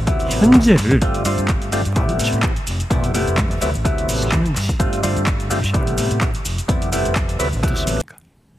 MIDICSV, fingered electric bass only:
0, 0, Header, 1, 2, 480
1, 0, Start_track
1, 0, Tempo, 472441
1, 74, Time_signature, 4, 2, 24, 8
1, 8143, End_track
2, 0, Start_track
2, 0, Title_t, "Fingered electric bass"
2, 0, Program_c, 0, 33
2, 73, Note_on_c, 0, 38, 101
2, 275, Note_off_c, 0, 38, 0
2, 315, Note_on_c, 0, 33, 101
2, 422, Note_off_c, 0, 33, 0
2, 447, Note_on_c, 0, 33, 96
2, 536, Note_off_c, 0, 33, 0
2, 555, Note_on_c, 0, 38, 92
2, 662, Note_off_c, 0, 38, 0
2, 796, Note_on_c, 0, 43, 89
2, 903, Note_off_c, 0, 43, 0
2, 1034, Note_on_c, 0, 31, 98
2, 1236, Note_off_c, 0, 31, 0
2, 1275, Note_on_c, 0, 43, 100
2, 1382, Note_off_c, 0, 43, 0
2, 1404, Note_on_c, 0, 43, 83
2, 1494, Note_off_c, 0, 43, 0
2, 1514, Note_on_c, 0, 31, 98
2, 1716, Note_off_c, 0, 31, 0
2, 1753, Note_on_c, 0, 43, 88
2, 1862, Note_off_c, 0, 43, 0
2, 1885, Note_on_c, 0, 43, 97
2, 1975, Note_off_c, 0, 43, 0
2, 1994, Note_on_c, 0, 33, 98
2, 2195, Note_off_c, 0, 33, 0
2, 2235, Note_on_c, 0, 45, 100
2, 2342, Note_off_c, 0, 45, 0
2, 2365, Note_on_c, 0, 45, 94
2, 2455, Note_off_c, 0, 45, 0
2, 2475, Note_on_c, 0, 33, 87
2, 2582, Note_off_c, 0, 33, 0
2, 2714, Note_on_c, 0, 29, 93
2, 2822, Note_off_c, 0, 29, 0
2, 2953, Note_on_c, 0, 41, 95
2, 3155, Note_off_c, 0, 41, 0
2, 3195, Note_on_c, 0, 29, 99
2, 3303, Note_off_c, 0, 29, 0
2, 3327, Note_on_c, 0, 29, 82
2, 3416, Note_off_c, 0, 29, 0
2, 3433, Note_on_c, 0, 41, 95
2, 3635, Note_off_c, 0, 41, 0
2, 3674, Note_on_c, 0, 38, 88
2, 3782, Note_off_c, 0, 38, 0
2, 3807, Note_on_c, 0, 33, 101
2, 3896, Note_off_c, 0, 33, 0
2, 3914, Note_on_c, 0, 38, 101
2, 4116, Note_off_c, 0, 38, 0
2, 4155, Note_on_c, 0, 33, 102
2, 4263, Note_off_c, 0, 33, 0
2, 4288, Note_on_c, 0, 33, 95
2, 4376, Note_off_c, 0, 33, 0
2, 4395, Note_on_c, 0, 38, 90
2, 4502, Note_off_c, 0, 38, 0
2, 4635, Note_on_c, 0, 43, 90
2, 4743, Note_off_c, 0, 43, 0
2, 4875, Note_on_c, 0, 31, 98
2, 5076, Note_off_c, 0, 31, 0
2, 5118, Note_on_c, 0, 43, 102
2, 5224, Note_off_c, 0, 43, 0
2, 5248, Note_on_c, 0, 43, 87
2, 5336, Note_off_c, 0, 43, 0
2, 5355, Note_on_c, 0, 31, 93
2, 5556, Note_off_c, 0, 31, 0
2, 5596, Note_on_c, 0, 43, 84
2, 5703, Note_off_c, 0, 43, 0
2, 5726, Note_on_c, 0, 43, 98
2, 5815, Note_off_c, 0, 43, 0
2, 5835, Note_on_c, 0, 33, 102
2, 6036, Note_off_c, 0, 33, 0
2, 6076, Note_on_c, 0, 45, 103
2, 6183, Note_off_c, 0, 45, 0
2, 6205, Note_on_c, 0, 45, 100
2, 6295, Note_off_c, 0, 45, 0
2, 6315, Note_on_c, 0, 33, 89
2, 6423, Note_off_c, 0, 33, 0
2, 6555, Note_on_c, 0, 29, 91
2, 6663, Note_off_c, 0, 29, 0
2, 6795, Note_on_c, 0, 41, 96
2, 6996, Note_off_c, 0, 41, 0
2, 7035, Note_on_c, 0, 29, 104
2, 7143, Note_off_c, 0, 29, 0
2, 7167, Note_on_c, 0, 29, 88
2, 7256, Note_off_c, 0, 29, 0
2, 7275, Note_on_c, 0, 41, 97
2, 7476, Note_off_c, 0, 41, 0
2, 7515, Note_on_c, 0, 38, 85
2, 7623, Note_off_c, 0, 38, 0
2, 7648, Note_on_c, 0, 33, 101
2, 7736, Note_off_c, 0, 33, 0
2, 7756, Note_on_c, 0, 38, 99
2, 7957, Note_off_c, 0, 38, 0
2, 7998, Note_on_c, 0, 33, 106
2, 8104, Note_off_c, 0, 33, 0
2, 8143, End_track
0, 0, End_of_file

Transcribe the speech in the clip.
현재를 바울처럼 바울을 본받아 사는지 보시라는 겁니다. 어떻습니까?